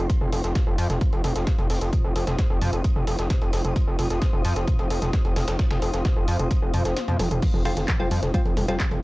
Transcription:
Already playing: F4 C5 C6
0.10 kick, closed hi-hat
0.21 F1, mid tom
0.32 F1, closed hi-hat, open hi-hat
0.38 D#6
0.44 F1, snare, closed hi-hat
0.55 kick, snare, closed hi-hat, mid tom
0.67 F1
0.78 F2, closed hi-hat, open hi-hat
0.90 F1, snare, closed hi-hat, mid tom
1.01 kick, closed hi-hat
1.13 F1, closed hi-hat
1.24 F1, closed hi-hat, mid tom, open hi-hat
1.36 F1, snare, closed hi-hat
1.47 kick, snare, closed hi-hat
1.58 F1, closed hi-hat, mid tom
1.70 F1, open hi-hat
1.81 F1, closed hi-hat
1.93 kick, closed hi-hat, mid tom
2.04 F1
2.16 F1, closed hi-hat, open hi-hat
2.27 F1, snare, closed hi-hat, mid tom
2.39 kick, snare, closed hi-hat
2.50 F1
2.61 F2, closed hi-hat, mid tom, open hi-hat
2.73 F1, closed hi-hat
2.84 kick, closed hi-hat
2.96 F1, mid tom
3.07 F1, closed hi-hat, open hi-hat
3.19 F1, snare, closed hi-hat
3.30 kick, snare, closed hi-hat, mid tom
3.42 F1, closed hi-hat
3.53 F1, snare, closed hi-hat, open hi-hat
3.65 F1, closed hi-hat, mid tom
3.76 kick, closed hi-hat
3.87 F1
3.99 F1, closed hi-hat, mid tom, open hi-hat
4.10 F1, snare, closed hi-hat
4.22 kick, snare, closed hi-hat
4.33 F1, mid tom
4.45 F2, closed hi-hat, open hi-hat
4.56 F1, snare, closed hi-hat
4.68 kick, closed hi-hat, mid tom
4.79 F1, closed hi-hat
4.90 F1, closed hi-hat, open hi-hat
5.02 F1, snare, closed hi-hat, mid tom
5.13 kick, snare, closed hi-hat
5.25 F1, closed hi-hat
5.36 F1, snare, closed hi-hat, mid tom, open hi-hat
5.48 F1, snare, closed hi-hat
5.59 kick, snare, closed hi-hat
5.71 F1, snare, closed hi-hat, mid tom
5.82 F1, closed hi-hat, open hi-hat
5.94 F1, snare, closed hi-hat
6.05 kick, snare, closed hi-hat, mid tom
6.17 F1
6.28 F2, closed hi-hat, open hi-hat
6.39 F1, closed hi-hat, mid tom
6.51 kick, closed hi-hat
6.62 F1
6.74 F2, closed hi-hat, mid tom, open hi-hat
6.85 F1, snare, closed hi-hat
6.97 snare, closed hi-hat, high tom
7.08 F2, closed hi-hat, mid tom, high tom
7.19 F1, snare, closed hi-hat, open hi-hat, mid tom
7.31 F1, closed hi-hat, mid tom
7.42 F3, kick, closed hi-hat, crash
7.54 F1 F3, mid tom
7.65 F1 F3 C4 F4, closed hi-hat, open hi-hat
7.71 C6
7.77 F1 D#3, snare, closed hi-hat
7.88 F3, kick, snare, clap, closed hi-hat, mid tom
8.00 F1 F3 G3 C4 F4
8.11 F2 G3, closed hi-hat, open hi-hat
8.23 F1, snare, closed hi-hat, mid tom
8.34 F3 G3 C4 F4, kick, closed hi-hat
8.45 F1 F3, closed hi-hat
8.57 F1 G#3, closed hi-hat, mid tom, open hi-hat
8.68 F1 F3 G3 C4 F4, snare, closed hi-hat
8.80 F3, kick, snare, clap, closed hi-hat
8.91 F1 F3, closed hi-hat, mid tom

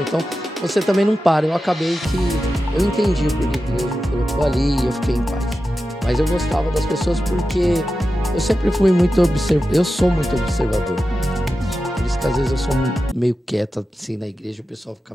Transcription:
Already playing: F#3 G#3 F#4 G#4 B4 D#5 B5, riser
0.07 G#3 D#4 F#4 G#4, kick, snare
0.20 F4, snare
0.32 C#4, snare, open hi-hat
0.44 G#3 D#4 G#4, snare
0.56 G#3 B3 G#4, kick, snare
0.69 F#4, snare
0.81 G#3 A#3 D#4 G#4, snare, open hi-hat
0.94 snare
1.06 F#4, reverse cymbal
1.19 A#3
1.31 A#3
1.44 F4
1.56 C#5, high tom
1.68 C#4, high tom
1.80 F4
1.93 F4, mid tom
2.05 A#1 C#3 A#3 C#4 F4 G#4 A#4 C#5 A#5, kick, crash, downlifter, maracas
2.18 low woodblock
2.24 F5 A#5
2.30 A#3 A#4, open hi-hat, maracas
2.42 A#1 A#3 F4 A#4, maracas
2.53 F3 F4 C#6, kick, maracas
2.68 low woodblock
2.79 A#1 A#3 F4 A#4 A#5, open hi-hat, maracas
2.92 C#5 C#6, maracas
3.04 D#3 F3 D#4 F4, kick, low woodblock, maracas
3.17 F4 F5, mid tom
3.29 A#1, open hi-hat, maracas
3.42 A#3 A#4, maracas
3.54 C#3 F3 C#4 F4, finger snap, kick, low woodblock, maracas
3.66 A#2 A#3 A#4, mid tom, maracas
3.79 open hi-hat, maracas
3.91 F4 F5, low woodblock, maracas
4.03 A#1 F3 A#3 F4 A#4 G#5, kick, maracas
4.16 F4 F5
4.28 F4 F5, open hi-hat, maracas
4.41 A#1 A#3 F4 A#4, low woodblock, maracas
4.53 A#2 A#3 F4 F5, kick, maracas
4.66 A#3 A#4
4.78 A#1 A#3 C#4 F4 A#4 C#5, open hi-hat, low woodblock, maracas
4.91 maracas
5.03 A#3 A#4, kick, maracas
5.15 A#3 A#4, mid tom, open hi-hat
5.27 A#1 C#4 C#5, open hi-hat, low woodblock, maracas
5.40 A#3 A#4, maracas
5.52 finger snap, kick, maracas
5.64 A#2 A#3 A#4, low woodblock, maracas
5.77 A#3 A#4, open hi-hat, maracas
5.90 A#3 A#4, maracas
6.02 G#1 D#3 G#3 A#3 D#4 G#4 A#4 B4 A#5, kick, maracas
6.15 low woodblock
6.26 A#3 A#4 D#5, open hi-hat, maracas
6.39 G#1 G#3 A#3 D#4 G#4 A#4, maracas
6.51 F3 F4, kick, low woodblock, maracas
6.76 G#1 G#3 D#4 G#4 A#4 A#5, open hi-hat, maracas
6.89 B4 C#5 C#6, maracas
7.01 F3 F4, kick, low woodblock, maracas
7.14 F4 F5, mid tom
7.26 G#1, open hi-hat, maracas
7.38 A#3 A#4, low woodblock, maracas
7.51 F3 F#3 F4 F#4, finger snap, kick, maracas
7.63 G#2 A#3 A#4, mid tom, maracas
7.75 open hi-hat, maracas
7.88 F4 F5, low woodblock, maracas
8.00 G#1 F3 G#3 D#4 G#4, kick, maracas
8.13 F4 F5
8.25 F#4 F#5, open hi-hat, low woodblock, maracas
8.38 G#1 G#3 D#4 G#4, maracas
8.50 G#3 F4 G#4 F5, kick, maracas
8.63 A#3 A#4
8.74 G#1 G#3 C#4 D#4 G#4 C#5, open hi-hat, low woodblock, maracas
8.87 maracas
8.99 A#3 A#4, kick, maracas
9.12 A#3 A#4, mid tom, open hi-hat, low woodblock, maracas
9.24 G#1 C#4 C#5, open hi-hat, maracas
9.37 A#3 A#4, maracas
9.49 finger snap, kick, maracas
9.62 G#2 A#3 A#4, low woodblock, maracas
9.74 A#3 A#4, open hi-hat, maracas
9.86 A#3 A#4, maracas
9.98 F#1 F3 A#3 F4 A#4 C#5 F5 A#5 F6, kick, maracas
10.11 low woodblock
10.23 A#3 A#4 C#5, open hi-hat, maracas
10.36 F#1 A#3 A#4 C#5 F5, maracas
10.48 F3 F4, kick, maracas
10.61 low woodblock
10.67 G#5
10.73 F#1 A#4 C#5 F5 A#5, open hi-hat, maracas
10.86 C#5 C#6, maracas
10.98 F3 F#3 F4 F#4, kick, low woodblock, maracas
11.11 F4 F5, mid tom
11.23 F#1 A#5, open hi-hat, maracas
11.35 A#3 A#4, maracas
11.47 F3 F4, finger snap, kick, low woodblock, maracas
11.60 F#2 A#3 A#4, mid tom, maracas
11.72 open hi-hat, maracas
11.85 F4 F5, low woodblock, maracas
11.97 F#1 F3 A#4 C#5 F5, kick, maracas
12.10 F4 F5
12.21 F#4 F#5, open hi-hat, maracas
12.34 F#1 F#4 C#5 F#5, low woodblock, maracas
12.46 C#3 C#4 F4 F5, kick, maracas
12.59 A#3 A#4
12.71 F#1 C#4 F#4 C#5 F#5, open hi-hat, low woodblock, maracas
12.85 maracas
12.96 A#3 A#4, kick, maracas

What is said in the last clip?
Então você também não para. Eu acabei que. Eu entendi o porquê Deus me colocou ali e eu fiquei em paz. Mas eu gostava das pessoas porque eu sempre fui muito observador. Eu sou muito observador. Por isso que às vezes eu sou meio quieto assim na igreja, o pessoal fica